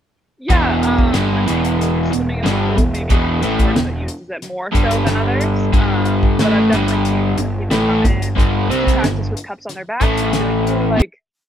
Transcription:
0.49 E1 E2 B2 E3, kick, closed hi-hat
0.83 closed hi-hat
0.98 kick
1.12 G1 G2 D3 G3, snare, closed hi-hat
1.46 E1 E2 B2 E3, closed hi-hat
1.65 closed hi-hat
1.81 snare, closed hi-hat
2.11 E1 E2 B2, closed hi-hat
2.44 G1 G2 D3 G3, snare, closed hi-hat
2.76 E1 E2 B2, kick, closed hi-hat
2.94 closed hi-hat
3.10 E1 E2 B2 E3, kick, closed hi-hat
3.42 A1 A2 E3 A3, closed hi-hat
3.59 kick, closed hi-hat
3.74 E1 E2 B2, snare, closed hi-hat
4.08 closed hi-hat
4.42 snare, closed hi-hat
4.72 G1 G2 D3 G3, kick, closed hi-hat
4.91 closed hi-hat
5.07 snare, closed hi-hat
5.41 closed hi-hat
5.72 G1 G2 D3 G3, kick, closed hi-hat
6.05 closed hi-hat
6.23 kick
6.39 A1 A2 E3 A3, snare, closed hi-hat
6.72 G1 G2 D3 G3, closed hi-hat
6.88 closed hi-hat
7.05 closed hi-hat
7.37 G1 G2 D3, closed hi-hat
7.70 A1 A2 E3 A3, snare, closed hi-hat
8.05 G1 G2 D3, kick, closed hi-hat
8.22 closed hi-hat
8.35 G1 G2 D3 G3, kick, closed hi-hat
8.69 C2 C3 G3 C4, closed hi-hat
8.87 kick, closed hi-hat
9.02 G1 G2 D3, snare, closed hi-hat
9.37 closed hi-hat
9.69 snare, closed hi-hat
10.00 A1 A2 E3 A3, kick, closed hi-hat
10.17 closed hi-hat
10.33 snare, closed hi-hat
10.67 closed hi-hat
10.97 E2 B2 E3

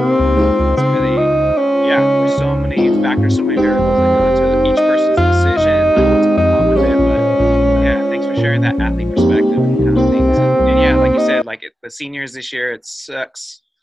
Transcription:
Already playing: C3 A#3 C4 D#4 G4
0.19 C#2
0.36 G#3 D#4 F4 C5
0.59 C#2
0.77 C#3 C4
0.99 C#2
1.17 D#4
1.57 C#4
1.97 C#3
2.38 C#2
2.77 G#3 C4 D#4 F4
3.17 G#2
3.56 F1 G#3 C4 D#4 G4
3.79 F1
3.98 F2
4.19 F1
4.77 D#4
5.17 F2 F4
5.57 F1 D#4
5.96 C2 G#3 C4 D#4 G4
6.37 F2 D#4
6.59 A#1
6.75 G#3 C#4 F4 C5
6.99 A#1
7.17 A#2
7.39 A#1
8.37 A#2
8.78 A#1
9.16 F2 A#3 C4 D#4 G4
9.57 C3
9.79 C2
9.96 A#3 C4 D#4 G4
10.19 C2
10.37 C3
10.59 C2
11.17 D#4

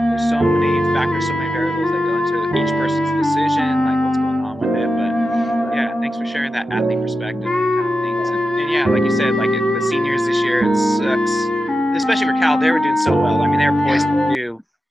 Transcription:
Already playing: D2 D3 A#3 C4 F#4 A#4
0.40 G2 D3 F3 A#3 F4 A4
1.12 E4
1.83 F4
2.51 D3 A3 D4 E4 G4
3.22 D4
3.59 C4
4.61 C3 F#3 A#3 D#4 C5
6.68 B2 F#3
6.73 A3 D#4
6.79 C#5
7.44 F#4
7.81 F4
8.85 A#2 C#3 F3 G#3 G4 C5
9.91 F4
10.60 G#3 A#3 D#4 A#4
10.98 F4
11.68 C#4
12.03 C4
12.72 D#4
13.06 G2 D3 A#3 D4 F4 A4
14.13 C5

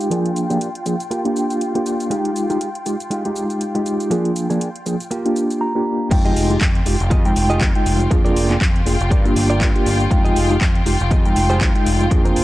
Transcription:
Already playing: F4 G5
0.01 closed hi-hat, shaker
0.10 F3 A#3 D4 F4 G#4, closed hi-hat, shaker
0.26 closed hi-hat
0.36 closed hi-hat, shaker
0.50 F3 A#3 D4 F4 G4 G#4, closed hi-hat, shaker
0.61 closed hi-hat, shaker
0.75 closed hi-hat
0.85 F3 A#3 D4 F4 G#4, muted clean electric guitar stroke, closed hi-hat, shaker
1.00 closed hi-hat, shaker
1.11 A#3 F4 G4, closed hi-hat, shaker
1.25 A#3 D4 F4 G4, closed hi-hat
1.36 shaker
1.50 closed hi-hat, shaker
1.61 closed hi-hat, shaker
1.75 A#3 D4 F4 G4, muted clean electric guitar stroke, closed hi-hat
1.86 muted clean electric guitar stroke, closed hi-hat, shaker
2.00 closed hi-hat, shaker
2.10 G#3 D#4 F4 G4, closed hi-hat, shaker
2.25 closed hi-hat
2.36 closed hi-hat, shaker
2.49 G#3 D#4 F4 G4, closed hi-hat, shaker
2.61 closed hi-hat, shaker
2.75 closed hi-hat
2.86 G#3 D#4 F4 G4, muted clean electric guitar stroke, closed hi-hat, shaker
3.00 closed hi-hat, shaker
3.10 G#3 D#4 F4 G4, closed hi-hat, shaker
3.25 G#3 D#4 F4 G4, closed hi-hat
3.36 shaker
3.50 closed hi-hat, shaker
3.61 closed hi-hat, shaker
3.75 G#3 D#4 F4 G4, muted clean electric guitar stroke, closed hi-hat
3.86 muted clean electric guitar stroke, closed hi-hat, shaker
4.00 closed hi-hat, shaker
4.10 F3 A#3 D4 F4 G#4, closed hi-hat, shaker
4.25 closed hi-hat
4.36 closed hi-hat, shaker
4.50 F3 A#3 D4 F4 G#4, closed hi-hat, shaker
4.61 closed hi-hat, shaker
4.76 closed hi-hat
4.86 F3 A#3 D4 F4 G#4, muted clean electric guitar stroke, closed hi-hat, shaker
5.00 closed hi-hat, shaker
5.11 A#3 F4 G4, closed hi-hat, shaker
5.25 A#3 D4 F4 G4, closed hi-hat
5.36 closed hi-hat, shaker
5.51 closed hi-hat, shaker
5.61 A#5
5.75 A#3 D4 F4 G4
6.11 F2 G#3 D#4 F4 G5, muted clean electric guitar stroke, kick, closed hi-hat, crash, shaker
6.25 F4 G4 G#4 D#5, closed hi-hat, shaker
6.36 F1, open hi-hat, shaker
6.50 G#3 D#4 F4 G4, closed hi-hat, shaker
6.61 F2, kick, clap, closed hi-hat, shaker
6.75 closed hi-hat
6.86 F1 G#3 D#4 F4 G4, muted clean electric guitar stroke, open hi-hat, shaker
7.00 F1, closed hi-hat, shaker
7.10 F2 F4 G4 G#4 D#5, kick, closed hi-hat, shaker
7.25 G#3 D#4 F4 G5, closed hi-hat, shaker
7.36 F1, muted clean electric guitar stroke, open hi-hat, shaker
7.50 F4 G4 G#4 D#5, closed hi-hat, shaker
7.61 F2, kick, clap, closed hi-hat, shaker
7.75 G#3 D#4 F4 G5, closed hi-hat
7.85 F1, muted clean electric guitar stroke, open hi-hat, shaker
8.00 closed hi-hat, shaker
8.11 F2 A#3 D4 F4 G#4, muted clean electric guitar stroke, kick, closed hi-hat, shaker
8.25 F4 G#4 A#4 D5, closed hi-hat, shaker
8.36 F1, open hi-hat, shaker
8.50 A#3 D4 F4 G#4, clap, shaker
8.61 F2, kick, clap, closed hi-hat, shaker
8.76 closed hi-hat
8.86 F1 A#3 D4 F4 G#4, muted clean electric guitar stroke, open hi-hat, shaker
9.00 F1, closed hi-hat, shaker
9.10 G2 F4 G4 A#4 D5, kick, closed hi-hat, shaker
9.25 A#3 D4 F4 G4, closed hi-hat, shaker
9.36 G1, muted clean electric guitar stroke, open hi-hat, shaker
9.50 F4 G4 A#4 D5, shaker
9.61 G2, kick, clap, closed hi-hat, shaker
9.75 A#3 D4 F4 G4, closed hi-hat
9.86 G1, muted clean electric guitar stroke, open hi-hat, shaker
10.00 closed hi-hat, shaker
10.11 F2 G#3 D#4 F4 G5, muted clean electric guitar stroke, kick, closed hi-hat, shaker
10.25 F4 G4 G#4 D#5, closed hi-hat, shaker
10.36 F1, open hi-hat, shaker
10.50 G#3 D#4 F4 G4, closed hi-hat, shaker
10.61 F2, kick, clap, closed hi-hat, shaker
10.75 closed hi-hat
10.86 F1 G#3 D#4 F4 G4, muted clean electric guitar stroke, open hi-hat, shaker
11.00 F1, closed hi-hat, shaker
11.11 F2 F4 G4 G#4 D#5, kick, closed hi-hat, shaker
11.25 G#3 D#4 F4 G5, closed hi-hat, shaker
11.36 F1, muted clean electric guitar stroke, open hi-hat, shaker
11.50 F4 G4 G#4 C5, closed hi-hat, shaker
11.61 F2, kick, clap, closed hi-hat, shaker
11.75 G#3 D#4 F4 G5, closed hi-hat
11.86 F1, muted clean electric guitar stroke, open hi-hat, shaker
12.01 closed hi-hat, shaker
12.11 F2 A#3 D4 F4 G#4, muted clean electric guitar stroke, kick, closed hi-hat, shaker
12.25 F4 G#4 A#4 C5, closed hi-hat, shaker
12.36 F1, open hi-hat, shaker

